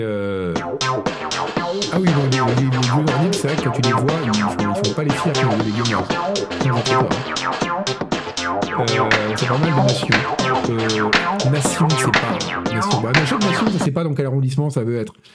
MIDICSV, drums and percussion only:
0, 0, Header, 1, 2, 480
1, 0, Start_track
1, 0, Key_signature, -4, "minor"
1, 0, Tempo, 504202
1, 531, Time_signature, 4, 2, 24, 8
1, 13193, End_track
2, 0, Start_track
2, 0, Title_t, "Drums"
2, 531, Note_on_c, 9, 36, 113
2, 533, Note_on_c, 9, 82, 77
2, 626, Note_off_c, 9, 36, 0
2, 628, Note_off_c, 9, 82, 0
2, 771, Note_on_c, 9, 46, 100
2, 777, Note_on_c, 9, 82, 67
2, 866, Note_off_c, 9, 46, 0
2, 872, Note_off_c, 9, 82, 0
2, 1011, Note_on_c, 9, 36, 118
2, 1011, Note_on_c, 9, 38, 111
2, 1014, Note_on_c, 9, 82, 86
2, 1106, Note_off_c, 9, 36, 0
2, 1107, Note_off_c, 9, 38, 0
2, 1110, Note_off_c, 9, 82, 0
2, 1250, Note_on_c, 9, 46, 102
2, 1255, Note_on_c, 9, 38, 50
2, 1257, Note_on_c, 9, 82, 71
2, 1345, Note_off_c, 9, 46, 0
2, 1350, Note_off_c, 9, 38, 0
2, 1353, Note_off_c, 9, 82, 0
2, 1387, Note_on_c, 9, 38, 38
2, 1482, Note_off_c, 9, 38, 0
2, 1491, Note_on_c, 9, 36, 110
2, 1491, Note_on_c, 9, 46, 84
2, 1586, Note_off_c, 9, 36, 0
2, 1587, Note_off_c, 9, 46, 0
2, 1731, Note_on_c, 9, 46, 101
2, 1732, Note_on_c, 9, 82, 63
2, 1826, Note_off_c, 9, 46, 0
2, 1827, Note_off_c, 9, 82, 0
2, 1866, Note_on_c, 9, 36, 57
2, 1961, Note_off_c, 9, 36, 0
2, 1969, Note_on_c, 9, 82, 89
2, 1971, Note_on_c, 9, 36, 116
2, 1976, Note_on_c, 9, 38, 121
2, 2064, Note_off_c, 9, 82, 0
2, 2066, Note_off_c, 9, 36, 0
2, 2071, Note_off_c, 9, 38, 0
2, 2102, Note_on_c, 9, 42, 39
2, 2198, Note_off_c, 9, 42, 0
2, 2211, Note_on_c, 9, 46, 107
2, 2214, Note_on_c, 9, 82, 65
2, 2306, Note_off_c, 9, 46, 0
2, 2309, Note_off_c, 9, 82, 0
2, 2348, Note_on_c, 9, 38, 50
2, 2443, Note_off_c, 9, 38, 0
2, 2448, Note_on_c, 9, 82, 83
2, 2451, Note_on_c, 9, 36, 115
2, 2544, Note_off_c, 9, 82, 0
2, 2546, Note_off_c, 9, 36, 0
2, 2586, Note_on_c, 9, 38, 50
2, 2681, Note_off_c, 9, 38, 0
2, 2691, Note_on_c, 9, 46, 103
2, 2703, Note_on_c, 9, 82, 72
2, 2787, Note_off_c, 9, 46, 0
2, 2798, Note_off_c, 9, 82, 0
2, 2926, Note_on_c, 9, 82, 83
2, 2931, Note_on_c, 9, 36, 122
2, 2936, Note_on_c, 9, 38, 115
2, 3021, Note_off_c, 9, 82, 0
2, 3026, Note_off_c, 9, 36, 0
2, 3031, Note_off_c, 9, 38, 0
2, 3170, Note_on_c, 9, 46, 104
2, 3171, Note_on_c, 9, 82, 59
2, 3265, Note_off_c, 9, 46, 0
2, 3266, Note_off_c, 9, 82, 0
2, 3305, Note_on_c, 9, 38, 58
2, 3400, Note_off_c, 9, 38, 0
2, 3405, Note_on_c, 9, 82, 83
2, 3410, Note_on_c, 9, 36, 113
2, 3501, Note_off_c, 9, 82, 0
2, 3506, Note_off_c, 9, 36, 0
2, 3648, Note_on_c, 9, 82, 59
2, 3651, Note_on_c, 9, 46, 103
2, 3743, Note_off_c, 9, 82, 0
2, 3746, Note_off_c, 9, 46, 0
2, 3786, Note_on_c, 9, 36, 61
2, 3881, Note_off_c, 9, 36, 0
2, 3888, Note_on_c, 9, 38, 111
2, 3891, Note_on_c, 9, 36, 116
2, 3893, Note_on_c, 9, 82, 75
2, 3983, Note_off_c, 9, 38, 0
2, 3986, Note_off_c, 9, 36, 0
2, 3988, Note_off_c, 9, 82, 0
2, 4123, Note_on_c, 9, 82, 67
2, 4131, Note_on_c, 9, 46, 109
2, 4218, Note_off_c, 9, 82, 0
2, 4226, Note_off_c, 9, 46, 0
2, 4371, Note_on_c, 9, 36, 122
2, 4375, Note_on_c, 9, 82, 86
2, 4466, Note_off_c, 9, 36, 0
2, 4470, Note_off_c, 9, 82, 0
2, 4610, Note_on_c, 9, 82, 69
2, 4611, Note_on_c, 9, 46, 110
2, 4705, Note_off_c, 9, 82, 0
2, 4706, Note_off_c, 9, 46, 0
2, 4851, Note_on_c, 9, 36, 124
2, 4851, Note_on_c, 9, 82, 92
2, 4854, Note_on_c, 9, 38, 116
2, 4946, Note_off_c, 9, 36, 0
2, 4946, Note_off_c, 9, 82, 0
2, 4949, Note_off_c, 9, 38, 0
2, 5086, Note_on_c, 9, 38, 48
2, 5091, Note_on_c, 9, 46, 106
2, 5100, Note_on_c, 9, 82, 63
2, 5181, Note_off_c, 9, 38, 0
2, 5186, Note_off_c, 9, 46, 0
2, 5195, Note_off_c, 9, 82, 0
2, 5230, Note_on_c, 9, 38, 35
2, 5326, Note_off_c, 9, 38, 0
2, 5329, Note_on_c, 9, 46, 79
2, 5331, Note_on_c, 9, 36, 122
2, 5424, Note_off_c, 9, 46, 0
2, 5426, Note_off_c, 9, 36, 0
2, 5566, Note_on_c, 9, 82, 68
2, 5571, Note_on_c, 9, 46, 107
2, 5661, Note_off_c, 9, 82, 0
2, 5667, Note_off_c, 9, 46, 0
2, 5706, Note_on_c, 9, 36, 64
2, 5801, Note_off_c, 9, 36, 0
2, 5806, Note_on_c, 9, 38, 113
2, 5811, Note_on_c, 9, 36, 123
2, 5811, Note_on_c, 9, 82, 83
2, 5901, Note_off_c, 9, 38, 0
2, 5906, Note_off_c, 9, 36, 0
2, 5907, Note_off_c, 9, 82, 0
2, 5947, Note_on_c, 9, 42, 43
2, 6042, Note_off_c, 9, 42, 0
2, 6051, Note_on_c, 9, 46, 109
2, 6052, Note_on_c, 9, 82, 61
2, 6146, Note_off_c, 9, 46, 0
2, 6147, Note_off_c, 9, 82, 0
2, 6189, Note_on_c, 9, 38, 46
2, 6285, Note_off_c, 9, 38, 0
2, 6289, Note_on_c, 9, 82, 89
2, 6291, Note_on_c, 9, 36, 122
2, 6384, Note_off_c, 9, 82, 0
2, 6386, Note_off_c, 9, 36, 0
2, 6425, Note_on_c, 9, 38, 51
2, 6520, Note_off_c, 9, 38, 0
2, 6524, Note_on_c, 9, 82, 70
2, 6531, Note_on_c, 9, 46, 103
2, 6620, Note_off_c, 9, 82, 0
2, 6626, Note_off_c, 9, 46, 0
2, 6666, Note_on_c, 9, 36, 83
2, 6761, Note_off_c, 9, 36, 0
2, 6767, Note_on_c, 9, 38, 118
2, 6771, Note_on_c, 9, 36, 121
2, 6773, Note_on_c, 9, 82, 88
2, 6862, Note_off_c, 9, 38, 0
2, 6866, Note_off_c, 9, 36, 0
2, 6869, Note_off_c, 9, 82, 0
2, 7009, Note_on_c, 9, 82, 69
2, 7011, Note_on_c, 9, 46, 107
2, 7104, Note_off_c, 9, 82, 0
2, 7106, Note_off_c, 9, 46, 0
2, 7152, Note_on_c, 9, 38, 57
2, 7246, Note_on_c, 9, 82, 93
2, 7247, Note_off_c, 9, 38, 0
2, 7251, Note_on_c, 9, 36, 122
2, 7341, Note_off_c, 9, 82, 0
2, 7346, Note_off_c, 9, 36, 0
2, 7491, Note_on_c, 9, 46, 105
2, 7497, Note_on_c, 9, 82, 69
2, 7586, Note_off_c, 9, 46, 0
2, 7592, Note_off_c, 9, 82, 0
2, 7626, Note_on_c, 9, 36, 62
2, 7721, Note_off_c, 9, 36, 0
2, 7728, Note_on_c, 9, 82, 84
2, 7731, Note_on_c, 9, 36, 114
2, 7732, Note_on_c, 9, 38, 100
2, 7824, Note_off_c, 9, 82, 0
2, 7826, Note_off_c, 9, 36, 0
2, 7827, Note_off_c, 9, 38, 0
2, 7968, Note_on_c, 9, 82, 68
2, 7971, Note_on_c, 9, 46, 106
2, 8063, Note_off_c, 9, 82, 0
2, 8066, Note_off_c, 9, 46, 0
2, 8208, Note_on_c, 9, 82, 76
2, 8211, Note_on_c, 9, 36, 113
2, 8303, Note_off_c, 9, 82, 0
2, 8306, Note_off_c, 9, 36, 0
2, 8451, Note_on_c, 9, 46, 99
2, 8455, Note_on_c, 9, 82, 72
2, 8546, Note_off_c, 9, 46, 0
2, 8550, Note_off_c, 9, 82, 0
2, 8685, Note_on_c, 9, 39, 113
2, 8689, Note_on_c, 9, 82, 93
2, 8690, Note_on_c, 9, 38, 121
2, 8691, Note_on_c, 9, 36, 119
2, 8781, Note_off_c, 9, 39, 0
2, 8784, Note_off_c, 9, 82, 0
2, 8785, Note_off_c, 9, 38, 0
2, 8786, Note_off_c, 9, 36, 0
2, 8924, Note_on_c, 9, 82, 71
2, 8931, Note_on_c, 9, 46, 99
2, 8941, Note_on_c, 9, 38, 51
2, 9019, Note_off_c, 9, 82, 0
2, 9026, Note_off_c, 9, 46, 0
2, 9036, Note_off_c, 9, 38, 0
2, 9062, Note_on_c, 9, 38, 38
2, 9157, Note_off_c, 9, 38, 0
2, 9169, Note_on_c, 9, 46, 74
2, 9171, Note_on_c, 9, 36, 111
2, 9264, Note_off_c, 9, 46, 0
2, 9266, Note_off_c, 9, 36, 0
2, 9306, Note_on_c, 9, 47, 81
2, 9401, Note_off_c, 9, 47, 0
2, 9411, Note_on_c, 9, 46, 102
2, 9411, Note_on_c, 9, 82, 66
2, 9506, Note_off_c, 9, 46, 0
2, 9507, Note_off_c, 9, 82, 0
2, 9546, Note_on_c, 9, 36, 58
2, 9641, Note_off_c, 9, 36, 0
2, 9646, Note_on_c, 9, 39, 113
2, 9646, Note_on_c, 9, 82, 89
2, 9651, Note_on_c, 9, 36, 111
2, 9653, Note_on_c, 9, 38, 114
2, 9741, Note_off_c, 9, 39, 0
2, 9742, Note_off_c, 9, 82, 0
2, 9746, Note_off_c, 9, 36, 0
2, 9748, Note_off_c, 9, 38, 0
2, 9789, Note_on_c, 9, 42, 41
2, 9885, Note_off_c, 9, 42, 0
2, 9887, Note_on_c, 9, 82, 71
2, 9891, Note_on_c, 9, 46, 101
2, 9891, Note_on_c, 9, 47, 82
2, 9982, Note_off_c, 9, 82, 0
2, 9986, Note_off_c, 9, 46, 0
2, 9986, Note_off_c, 9, 47, 0
2, 10027, Note_on_c, 9, 38, 51
2, 10123, Note_off_c, 9, 38, 0
2, 10131, Note_on_c, 9, 36, 110
2, 10133, Note_on_c, 9, 82, 81
2, 10226, Note_off_c, 9, 36, 0
2, 10228, Note_off_c, 9, 82, 0
2, 10263, Note_on_c, 9, 38, 56
2, 10358, Note_off_c, 9, 38, 0
2, 10371, Note_on_c, 9, 46, 100
2, 10372, Note_on_c, 9, 82, 66
2, 10467, Note_off_c, 9, 46, 0
2, 10467, Note_off_c, 9, 82, 0
2, 10605, Note_on_c, 9, 39, 115
2, 10606, Note_on_c, 9, 38, 115
2, 10610, Note_on_c, 9, 82, 83
2, 10611, Note_on_c, 9, 36, 117
2, 10700, Note_off_c, 9, 39, 0
2, 10701, Note_off_c, 9, 38, 0
2, 10705, Note_off_c, 9, 82, 0
2, 10706, Note_off_c, 9, 36, 0
2, 10849, Note_on_c, 9, 46, 99
2, 10849, Note_on_c, 9, 82, 71
2, 10944, Note_off_c, 9, 82, 0
2, 10945, Note_off_c, 9, 46, 0
2, 10986, Note_on_c, 9, 38, 56
2, 11082, Note_off_c, 9, 38, 0
2, 11090, Note_on_c, 9, 47, 77
2, 11091, Note_on_c, 9, 36, 107
2, 11094, Note_on_c, 9, 82, 82
2, 11186, Note_off_c, 9, 36, 0
2, 11186, Note_off_c, 9, 47, 0
2, 11189, Note_off_c, 9, 82, 0
2, 11325, Note_on_c, 9, 82, 59
2, 11330, Note_on_c, 9, 46, 98
2, 11421, Note_off_c, 9, 82, 0
2, 11426, Note_off_c, 9, 46, 0
2, 11465, Note_on_c, 9, 36, 59
2, 11560, Note_off_c, 9, 36, 0
2, 11565, Note_on_c, 9, 39, 105
2, 11569, Note_on_c, 9, 82, 79
2, 11570, Note_on_c, 9, 36, 110
2, 11573, Note_on_c, 9, 38, 120
2, 11660, Note_off_c, 9, 39, 0
2, 11665, Note_off_c, 9, 82, 0
2, 11666, Note_off_c, 9, 36, 0
2, 11668, Note_off_c, 9, 38, 0
2, 11705, Note_on_c, 9, 47, 80
2, 11800, Note_off_c, 9, 47, 0
2, 11805, Note_on_c, 9, 82, 66
2, 11810, Note_on_c, 9, 46, 100
2, 11901, Note_off_c, 9, 82, 0
2, 11906, Note_off_c, 9, 46, 0
2, 12050, Note_on_c, 9, 36, 115
2, 12053, Note_on_c, 9, 82, 79
2, 12145, Note_off_c, 9, 36, 0
2, 12148, Note_off_c, 9, 82, 0
2, 12288, Note_on_c, 9, 82, 61
2, 12289, Note_on_c, 9, 46, 97
2, 12384, Note_off_c, 9, 82, 0
2, 12385, Note_off_c, 9, 46, 0
2, 12523, Note_on_c, 9, 39, 114
2, 12530, Note_on_c, 9, 36, 114
2, 12531, Note_on_c, 9, 38, 127
2, 12532, Note_on_c, 9, 82, 90
2, 12619, Note_off_c, 9, 39, 0
2, 12625, Note_off_c, 9, 36, 0
2, 12626, Note_off_c, 9, 38, 0
2, 12628, Note_off_c, 9, 82, 0
2, 12768, Note_on_c, 9, 82, 59
2, 12769, Note_on_c, 9, 46, 97
2, 12770, Note_on_c, 9, 38, 47
2, 12863, Note_off_c, 9, 82, 0
2, 12864, Note_off_c, 9, 46, 0
2, 12866, Note_off_c, 9, 38, 0
2, 12907, Note_on_c, 9, 38, 40
2, 13002, Note_off_c, 9, 38, 0
2, 13009, Note_on_c, 9, 46, 83
2, 13010, Note_on_c, 9, 36, 113
2, 13104, Note_off_c, 9, 46, 0
2, 13105, Note_off_c, 9, 36, 0
2, 13144, Note_on_c, 9, 47, 76
2, 13193, Note_off_c, 9, 47, 0
2, 13193, End_track
0, 0, End_of_file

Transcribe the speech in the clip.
Euh, Ah oui, non, les, dieux nordiques, c'est vrai que quand tu les vois, ils font, ils font pas les fiers quand ils voient des gamers. Ils changent de trottoir. Hein. Euh, ça parle mal de nation. Euh, nation, c'est pas. nation. Bah, chaque nation, ça sait pas dans quel arrondissement ça veut être.